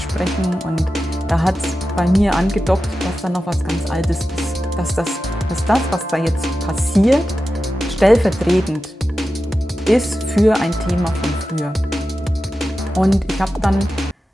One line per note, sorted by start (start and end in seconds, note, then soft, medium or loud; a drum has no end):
0.00 0.42 D2 loud
0.00 14.11 D4 medium
0.00 14.11 F4 medium
0.00 2.64 E5 loud
0.00 tambourine soft
0.09 kick medium
0.09 closed hi-hat medium
0.09 tambourine medium
0.18 snare soft
0.18 closed hi-hat soft
0.27 snare loud
0.27 closed hi-hat medium
0.35 cross-stick soft
0.44 closed hi-hat medium
0.44 tambourine medium
0.52 cross-stick soft
0.52 closed hi-hat soft
0.61 closed hi-hat medium
0.78 1.28 D2 loud
0.78 kick loud
0.78 closed hi-hat medium
0.78 tambourine medium
0.87 cross-stick soft
0.95 snare loud
0.95 closed hi-hat medium
1.04 closed hi-hat soft
1.04 tambourine soft
1.12 open hi-hat medium
1.12 tambourine medium
1.21 closed hi-hat soft
1.29 1.79 D2 loud
1.29 kick loud
1.29 closed hi-hat medium
1.38 tambourine soft
1.47 kick medium
1.47 closed hi-hat medium
1.47 tambourine medium
1.55 snare soft
1.55 closed hi-hat soft
1.64 snare loud
1.64 closed hi-hat medium
1.72 cross-stick soft
1.81 2.14 D2 loud
1.81 closed hi-hat medium
1.81 tambourine medium
1.89 cross-stick soft
1.89 closed hi-hat soft
1.98 closed hi-hat medium
2.07 tambourine soft
2.15 2.65 F1 loud
2.15 kick loud
2.15 closed hi-hat medium
2.15 tambourine medium
2.32 snare loud
2.32 closed hi-hat medium
2.41 cross-stick soft
2.41 closed hi-hat soft
2.41 tambourine soft
2.49 open hi-hat medium
2.49 tambourine medium
2.58 closed hi-hat soft
2.67 3.17 D2 loud
2.67 8.13 C5 loud
2.67 kick loud
2.67 closed hi-hat medium
2.75 tambourine soft
2.84 kick medium
2.84 closed hi-hat medium
2.84 tambourine medium
2.92 snare soft
2.92 closed hi-hat soft
3.01 snare loud
3.01 closed hi-hat medium
3.09 cross-stick soft
3.18 closed hi-hat medium
3.18 tambourine medium
3.27 cross-stick soft
3.27 closed hi-hat soft
3.35 closed hi-hat medium
3.52 4.02 D2 loud
3.52 kick loud
3.52 closed hi-hat medium
3.52 tambourine medium
3.61 cross-stick soft
3.69 snare loud
3.69 closed hi-hat medium
3.78 closed hi-hat soft
3.78 tambourine soft
3.87 open hi-hat medium
3.87 tambourine medium
3.95 closed hi-hat soft
4.04 4.54 D2 loud
4.04 kick loud
4.04 closed hi-hat medium
4.12 tambourine soft
4.21 kick medium
4.21 closed hi-hat medium
4.21 tambourine medium
4.29 snare soft
4.29 closed hi-hat soft
4.38 snare loud
4.38 closed hi-hat medium
4.47 cross-stick soft
4.55 4.88 D2 loud
4.55 closed hi-hat medium
4.55 tambourine medium
4.64 cross-stick soft
4.64 closed hi-hat soft
4.72 closed hi-hat medium
4.89 kick loud
4.89 closed hi-hat medium
4.89 tambourine medium
5.07 snare loud
5.07 closed hi-hat medium
5.15 cross-stick soft
5.15 closed hi-hat soft
5.15 tambourine soft
5.24 5.39 A1 loud
5.24 open hi-hat medium
5.24 tambourine medium
5.32 closed hi-hat soft
5.41 5.91 D2 loud
5.41 kick loud
5.41 closed hi-hat medium
5.49 tambourine soft
5.58 kick medium
5.58 closed hi-hat medium
5.58 tambourine medium
5.67 snare soft
5.67 closed hi-hat soft
5.75 snare loud
5.75 closed hi-hat loud
5.84 cross-stick soft
5.92 closed hi-hat medium
5.92 tambourine medium
6.01 cross-stick soft
6.01 closed hi-hat soft
6.09 closed hi-hat loud
6.27 6.77 D2 loud
6.27 kick loud
6.27 closed hi-hat medium
6.27 tambourine medium
6.35 cross-stick soft
6.44 snare loud
6.44 closed hi-hat medium
6.52 closed hi-hat soft
6.52 tambourine soft
6.61 open hi-hat medium
6.61 tambourine medium
6.69 closed hi-hat soft
6.78 7.28 D2 loud
6.78 kick loud
6.78 closed hi-hat loud
6.87 tambourine soft
6.95 kick medium
6.95 closed hi-hat medium
6.95 tambourine medium
7.04 snare soft
7.04 closed hi-hat soft
7.12 snare loud
7.12 closed hi-hat loud
7.21 cross-stick soft
7.21 tambourine soft
7.29 7.62 D2 loud
7.29 closed hi-hat medium
7.29 tambourine medium
7.38 cross-stick soft
7.38 closed hi-hat soft
7.47 closed hi-hat loud
7.55 cross-stick soft
7.55 tambourine soft
7.64 7.97 C2 loud
7.64 closed hi-hat medium
7.64 tambourine medium
7.81 snare loud
7.81 closed hi-hat loud
7.89 cross-stick soft
7.89 closed hi-hat soft
7.89 tambourine soft
7.98 8.14 A1 loud
7.98 open hi-hat medium
7.98 tambourine medium
8.07 closed hi-hat soft
8.15 8.65 D2 loud
8.15 13.61 E5 loud
8.15 kick loud
8.15 closed hi-hat loud
8.24 tambourine soft
8.32 kick medium
8.32 closed hi-hat medium
8.32 tambourine medium
8.41 snare soft
8.41 closed hi-hat soft
8.49 snare loud
8.49 closed hi-hat loud
8.58 cross-stick soft
8.67 closed hi-hat medium
8.67 tambourine medium
8.75 cross-stick soft
8.75 closed hi-hat soft
8.84 closed hi-hat loud
9.01 9.51 D2 loud
9.01 kick loud
9.01 closed hi-hat medium
9.01 tambourine medium
9.09 cross-stick soft
9.18 snare loud
9.18 closed hi-hat medium
9.27 closed hi-hat soft
9.27 tambourine soft
9.35 open hi-hat medium
9.35 tambourine medium
9.44 closed hi-hat soft
9.52 10.02 D2 loud
9.52 kick loud
9.52 closed hi-hat medium
9.61 tambourine soft
9.69 kick medium
9.69 closed hi-hat medium
9.69 tambourine medium
9.78 snare soft
9.78 closed hi-hat soft
9.87 snare loud
9.87 closed hi-hat loud
9.95 cross-stick soft
10.04 10.37 D2 medium
10.04 closed hi-hat medium
10.04 tambourine medium
10.12 cross-stick medium
10.12 closed hi-hat soft
10.21 closed hi-hat loud
10.38 kick loud
10.38 closed hi-hat medium
10.38 tambourine medium
10.55 snare loud
10.55 closed hi-hat medium
10.64 cross-stick soft
10.64 closed hi-hat soft
10.64 tambourine soft
10.72 10.88 A1 loud
10.72 open hi-hat medium
10.72 tambourine medium
10.81 closed hi-hat soft
10.89 11.39 D2 loud
10.89 kick loud
10.89 closed hi-hat medium
10.98 tambourine soft
11.07 kick medium
11.07 closed hi-hat medium
11.07 tambourine medium
11.15 snare soft
11.15 closed hi-hat soft
11.24 snare loud
11.24 closed hi-hat medium
11.32 cross-stick soft
11.41 closed hi-hat medium
11.41 tambourine medium
11.49 cross-stick soft
11.49 closed hi-hat soft
11.58 closed hi-hat medium
11.75 12.25 D2 loud
11.75 kick loud
11.75 closed hi-hat medium
11.75 tambourine medium
11.84 cross-stick soft
11.92 snare loud
11.92 closed hi-hat medium
12.01 closed hi-hat soft
12.01 tambourine soft
12.09 open hi-hat medium
12.09 tambourine medium
12.18 closed hi-hat soft
12.27 12.77 D2 loud
12.27 kick loud
12.27 closed hi-hat medium
12.35 tambourine soft
12.44 kick medium
12.44 closed hi-hat medium
12.44 tambourine medium
12.52 snare soft
12.52 closed hi-hat soft
12.61 snare loud
12.61 closed hi-hat medium
12.69 cross-stick soft
12.78 13.11 D2 loud
12.78 closed hi-hat medium
12.78 tambourine medium
12.87 cross-stick soft
12.87 closed hi-hat soft
12.95 closed hi-hat medium
13.04 tambourine soft
13.12 13.62 F1 loud
13.12 kick loud
13.12 closed hi-hat medium
13.12 tambourine medium
13.29 snare loud
13.29 closed hi-hat medium
13.38 cross-stick soft
13.38 closed hi-hat soft
13.38 tambourine soft
13.47 open hi-hat medium
13.47 tambourine medium
13.55 closed hi-hat soft
13.55 zap medium
13.64 14.11 D2 loud
13.64 14.11 F5 loud
13.64 kick loud
13.64 closed hi-hat medium
13.72 tambourine soft
13.81 kick medium
13.81 closed hi-hat medium
13.81 tambourine medium
13.89 snare soft
13.89 closed hi-hat soft
13.98 snare loud
13.98 closed hi-hat medium
14.07 cross-stick soft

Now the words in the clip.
sprechen. Und da hat es bei mir angedockt, dass da noch was ganz Altes ist, dass das, dass das, was da jetzt passiert, stellvertretend ist für ein Thema von früher. Und ich habe dann